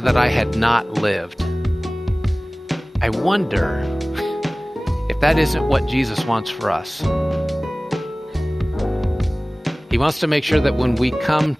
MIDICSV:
0, 0, Header, 1, 5, 480
1, 0, Start_track
1, 0, Tempo, 869565
1, 45, Time_signature, 4, 2, 24, 8
1, 6326, End_track
2, 0, Start_track
2, 0, Title_t, "Nylon-string guitar"
2, 0, Program_c, 0, 24
2, 56, Note_on_c, 0, 69, 120
2, 508, Note_off_c, 0, 69, 0
2, 777, Note_on_c, 0, 66, 101
2, 1013, Note_off_c, 0, 66, 0
2, 1019, Note_on_c, 0, 66, 102
2, 1710, Note_off_c, 0, 66, 0
2, 1991, Note_on_c, 0, 64, 88
2, 2307, Note_off_c, 0, 64, 0
2, 2308, Note_on_c, 0, 68, 86
2, 2624, Note_off_c, 0, 68, 0
2, 2626, Note_on_c, 0, 71, 85
2, 2914, Note_off_c, 0, 71, 0
2, 2939, Note_on_c, 0, 70, 97
2, 3078, Note_off_c, 0, 70, 0
2, 3080, Note_on_c, 0, 68, 80
2, 3415, Note_on_c, 0, 66, 84
2, 3421, Note_off_c, 0, 68, 0
2, 3770, Note_off_c, 0, 66, 0
2, 3893, Note_on_c, 0, 73, 109
2, 4209, Note_off_c, 0, 73, 0
2, 4212, Note_on_c, 0, 71, 89
2, 4368, Note_off_c, 0, 71, 0
2, 4370, Note_on_c, 0, 69, 85
2, 4606, Note_on_c, 0, 66, 79
2, 4615, Note_off_c, 0, 69, 0
2, 5063, Note_off_c, 0, 66, 0
2, 5811, Note_on_c, 0, 75, 114
2, 6137, Note_off_c, 0, 75, 0
2, 6139, Note_on_c, 0, 73, 100
2, 6326, Note_off_c, 0, 73, 0
2, 6326, End_track
3, 0, Start_track
3, 0, Title_t, "Upright piano"
3, 0, Program_c, 1, 0
3, 0, Control_c, 1, 64, 127
3, 15, Note_on_c, 1, 54, 65
3, 29, Note_on_c, 1, 60, 64
3, 41, Note_on_c, 1, 62, 58
3, 51, Control_c, 1, 64, 0
3, 55, Note_on_c, 1, 64, 60
3, 70, Note_on_c, 1, 69, 78
3, 138, Control_c, 1, 64, 127
3, 1688, Note_off_c, 1, 54, 0
3, 1695, Note_off_c, 1, 60, 0
3, 1701, Note_off_c, 1, 62, 0
3, 1708, Note_off_c, 1, 64, 0
3, 1715, Note_off_c, 1, 69, 0
3, 1722, Note_on_c, 1, 54, 58
3, 1728, Note_on_c, 1, 60, 52
3, 1736, Note_on_c, 1, 62, 54
3, 1743, Note_on_c, 1, 64, 53
3, 1751, Note_on_c, 1, 69, 57
3, 1944, Note_on_c, 1, 52, 66
3, 1957, Note_on_c, 1, 56, 57
3, 1964, Note_off_c, 1, 54, 0
3, 1966, Note_off_c, 1, 60, 0
3, 1971, Note_off_c, 1, 62, 0
3, 1971, Control_c, 1, 64, 0
3, 1971, Note_on_c, 1, 59, 62
3, 1974, Note_off_c, 1, 64, 0
3, 1978, Note_off_c, 1, 69, 0
3, 1984, Note_on_c, 1, 75, 57
3, 1999, Note_on_c, 1, 66, 71
3, 2051, Control_c, 1, 64, 127
3, 2893, Note_on_c, 1, 50, 66
3, 2895, Note_off_c, 1, 52, 0
3, 2898, Note_off_c, 1, 56, 0
3, 2906, Note_on_c, 1, 56, 54
3, 2909, Note_off_c, 1, 59, 0
3, 2916, Note_off_c, 1, 75, 0
3, 2920, Note_on_c, 1, 58, 58
3, 2923, Note_off_c, 1, 66, 0
3, 2933, Control_c, 1, 64, 0
3, 2935, Note_on_c, 1, 61, 56
3, 2947, Note_on_c, 1, 66, 75
3, 3017, Control_c, 1, 64, 127
3, 3849, Note_off_c, 1, 50, 0
3, 3856, Note_off_c, 1, 56, 0
3, 3859, Note_on_c, 1, 51, 61
3, 3863, Note_off_c, 1, 58, 0
3, 3871, Note_off_c, 1, 61, 0
3, 3874, Note_on_c, 1, 54, 58
3, 3877, Note_off_c, 1, 66, 0
3, 3887, Note_on_c, 1, 57, 59
3, 3892, Control_c, 1, 64, 0
3, 3899, Note_on_c, 1, 61, 53
3, 3913, Note_on_c, 1, 66, 74
3, 3997, Control_c, 1, 64, 127
3, 4809, Note_off_c, 1, 51, 0
3, 4817, Note_on_c, 1, 51, 62
3, 4820, Note_off_c, 1, 54, 0
3, 4827, Note_off_c, 1, 57, 0
3, 4831, Note_on_c, 1, 56, 58
3, 4833, Note_off_c, 1, 61, 0
3, 4840, Note_off_c, 1, 66, 0
3, 4845, Note_on_c, 1, 58, 62
3, 4853, Control_c, 1, 64, 0
3, 4858, Note_on_c, 1, 60, 60
3, 4873, Note_on_c, 1, 66, 75
3, 4942, Control_c, 1, 64, 127
3, 5772, Note_off_c, 1, 51, 0
3, 5779, Note_off_c, 1, 56, 0
3, 5786, Note_off_c, 1, 58, 0
3, 5786, Note_on_c, 1, 52, 65
3, 5792, Note_off_c, 1, 60, 0
3, 5800, Note_off_c, 1, 66, 0
3, 5800, Note_on_c, 1, 56, 58
3, 5812, Control_c, 1, 64, 0
3, 5813, Note_on_c, 1, 59, 56
3, 5826, Note_on_c, 1, 63, 57
3, 5840, Note_on_c, 1, 66, 69
3, 5904, Control_c, 1, 64, 127
3, 6326, Note_off_c, 1, 52, 0
3, 6326, Note_off_c, 1, 56, 0
3, 6326, Note_off_c, 1, 59, 0
3, 6326, Note_off_c, 1, 63, 0
3, 6326, Note_off_c, 1, 66, 0
3, 6326, End_track
4, 0, Start_track
4, 0, Title_t, "Fingered electric bass"
4, 0, Program_c, 2, 33
4, 44, Note_on_c, 2, 38, 117
4, 384, Note_off_c, 2, 38, 0
4, 769, Note_on_c, 2, 40, 92
4, 1465, Note_off_c, 2, 40, 0
4, 1966, Note_on_c, 2, 37, 96
4, 2305, Note_off_c, 2, 37, 0
4, 2690, Note_on_c, 2, 32, 82
4, 2901, Note_off_c, 2, 32, 0
4, 2925, Note_on_c, 2, 34, 99
4, 3351, Note_off_c, 2, 34, 0
4, 3885, Note_on_c, 2, 39, 101
4, 4225, Note_off_c, 2, 39, 0
4, 4608, Note_on_c, 2, 39, 83
4, 4847, Note_on_c, 2, 32, 104
4, 4855, Note_off_c, 2, 39, 0
4, 5272, Note_off_c, 2, 32, 0
4, 5805, Note_on_c, 2, 37, 108
4, 6145, Note_off_c, 2, 37, 0
4, 6326, End_track
5, 0, Start_track
5, 0, Title_t, "Drums"
5, 44, Note_on_c, 9, 36, 113
5, 48, Note_on_c, 9, 42, 94
5, 99, Note_off_c, 9, 36, 0
5, 104, Note_off_c, 9, 42, 0
5, 195, Note_on_c, 9, 38, 35
5, 250, Note_off_c, 9, 38, 0
5, 288, Note_on_c, 9, 54, 52
5, 293, Note_on_c, 9, 42, 75
5, 344, Note_off_c, 9, 54, 0
5, 348, Note_off_c, 9, 42, 0
5, 433, Note_on_c, 9, 42, 32
5, 489, Note_off_c, 9, 42, 0
5, 527, Note_on_c, 9, 42, 70
5, 535, Note_on_c, 9, 38, 108
5, 582, Note_off_c, 9, 42, 0
5, 590, Note_off_c, 9, 38, 0
5, 763, Note_on_c, 9, 54, 59
5, 772, Note_on_c, 9, 42, 58
5, 818, Note_off_c, 9, 54, 0
5, 827, Note_off_c, 9, 42, 0
5, 909, Note_on_c, 9, 36, 87
5, 909, Note_on_c, 9, 42, 37
5, 964, Note_off_c, 9, 42, 0
5, 965, Note_off_c, 9, 36, 0
5, 1012, Note_on_c, 9, 42, 74
5, 1068, Note_off_c, 9, 42, 0
5, 1147, Note_on_c, 9, 36, 98
5, 1202, Note_off_c, 9, 36, 0
5, 1238, Note_on_c, 9, 36, 100
5, 1246, Note_on_c, 9, 54, 45
5, 1257, Note_on_c, 9, 42, 57
5, 1293, Note_off_c, 9, 36, 0
5, 1301, Note_off_c, 9, 54, 0
5, 1312, Note_off_c, 9, 42, 0
5, 1396, Note_on_c, 9, 42, 35
5, 1451, Note_off_c, 9, 42, 0
5, 1486, Note_on_c, 9, 42, 81
5, 1495, Note_on_c, 9, 38, 114
5, 1541, Note_off_c, 9, 42, 0
5, 1550, Note_off_c, 9, 38, 0
5, 1630, Note_on_c, 9, 36, 85
5, 1685, Note_off_c, 9, 36, 0
5, 1725, Note_on_c, 9, 54, 77
5, 1728, Note_on_c, 9, 42, 75
5, 1781, Note_off_c, 9, 54, 0
5, 1783, Note_off_c, 9, 42, 0
5, 1964, Note_on_c, 9, 36, 100
5, 1969, Note_on_c, 9, 42, 90
5, 2019, Note_off_c, 9, 36, 0
5, 2024, Note_off_c, 9, 42, 0
5, 2114, Note_on_c, 9, 38, 34
5, 2169, Note_off_c, 9, 38, 0
5, 2211, Note_on_c, 9, 54, 51
5, 2213, Note_on_c, 9, 42, 76
5, 2266, Note_off_c, 9, 54, 0
5, 2268, Note_off_c, 9, 42, 0
5, 2445, Note_on_c, 9, 42, 74
5, 2454, Note_on_c, 9, 38, 108
5, 2500, Note_off_c, 9, 42, 0
5, 2509, Note_off_c, 9, 38, 0
5, 2685, Note_on_c, 9, 54, 59
5, 2689, Note_on_c, 9, 36, 82
5, 2691, Note_on_c, 9, 42, 60
5, 2740, Note_off_c, 9, 54, 0
5, 2744, Note_off_c, 9, 36, 0
5, 2746, Note_off_c, 9, 42, 0
5, 2932, Note_on_c, 9, 42, 66
5, 2987, Note_off_c, 9, 42, 0
5, 3158, Note_on_c, 9, 36, 94
5, 3167, Note_on_c, 9, 54, 45
5, 3175, Note_on_c, 9, 42, 60
5, 3213, Note_off_c, 9, 36, 0
5, 3222, Note_off_c, 9, 54, 0
5, 3230, Note_off_c, 9, 42, 0
5, 3403, Note_on_c, 9, 42, 77
5, 3412, Note_on_c, 9, 38, 115
5, 3459, Note_off_c, 9, 42, 0
5, 3467, Note_off_c, 9, 38, 0
5, 3647, Note_on_c, 9, 42, 67
5, 3648, Note_on_c, 9, 54, 74
5, 3702, Note_off_c, 9, 42, 0
5, 3703, Note_off_c, 9, 54, 0
5, 3785, Note_on_c, 9, 42, 33
5, 3840, Note_off_c, 9, 42, 0
5, 3884, Note_on_c, 9, 36, 107
5, 3887, Note_on_c, 9, 42, 83
5, 3939, Note_off_c, 9, 36, 0
5, 3942, Note_off_c, 9, 42, 0
5, 4035, Note_on_c, 9, 38, 33
5, 4091, Note_off_c, 9, 38, 0
5, 4132, Note_on_c, 9, 54, 55
5, 4133, Note_on_c, 9, 42, 70
5, 4187, Note_off_c, 9, 54, 0
5, 4188, Note_off_c, 9, 42, 0
5, 4366, Note_on_c, 9, 42, 78
5, 4375, Note_on_c, 9, 38, 105
5, 4421, Note_off_c, 9, 42, 0
5, 4430, Note_off_c, 9, 38, 0
5, 4605, Note_on_c, 9, 54, 56
5, 4611, Note_on_c, 9, 42, 56
5, 4660, Note_off_c, 9, 54, 0
5, 4667, Note_off_c, 9, 42, 0
5, 4749, Note_on_c, 9, 36, 85
5, 4805, Note_off_c, 9, 36, 0
5, 4853, Note_on_c, 9, 42, 72
5, 4908, Note_off_c, 9, 42, 0
5, 4987, Note_on_c, 9, 36, 95
5, 5043, Note_off_c, 9, 36, 0
5, 5079, Note_on_c, 9, 36, 94
5, 5085, Note_on_c, 9, 54, 49
5, 5097, Note_on_c, 9, 42, 60
5, 5134, Note_off_c, 9, 36, 0
5, 5140, Note_off_c, 9, 54, 0
5, 5152, Note_off_c, 9, 42, 0
5, 5326, Note_on_c, 9, 42, 72
5, 5335, Note_on_c, 9, 38, 121
5, 5381, Note_off_c, 9, 42, 0
5, 5390, Note_off_c, 9, 38, 0
5, 5470, Note_on_c, 9, 36, 80
5, 5526, Note_off_c, 9, 36, 0
5, 5569, Note_on_c, 9, 42, 67
5, 5569, Note_on_c, 9, 54, 72
5, 5624, Note_off_c, 9, 42, 0
5, 5624, Note_off_c, 9, 54, 0
5, 5707, Note_on_c, 9, 42, 31
5, 5763, Note_off_c, 9, 42, 0
5, 5804, Note_on_c, 9, 36, 95
5, 5808, Note_on_c, 9, 42, 84
5, 5859, Note_off_c, 9, 36, 0
5, 5864, Note_off_c, 9, 42, 0
5, 5955, Note_on_c, 9, 38, 35
5, 6011, Note_off_c, 9, 38, 0
5, 6051, Note_on_c, 9, 54, 52
5, 6054, Note_on_c, 9, 42, 68
5, 6106, Note_off_c, 9, 54, 0
5, 6109, Note_off_c, 9, 42, 0
5, 6288, Note_on_c, 9, 42, 72
5, 6296, Note_on_c, 9, 38, 111
5, 6326, Note_off_c, 9, 38, 0
5, 6326, Note_off_c, 9, 42, 0
5, 6326, End_track
0, 0, End_of_file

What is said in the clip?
that I had not lived. I wonder if that isn't what Jesus wants for us. He wants to make sure that when we come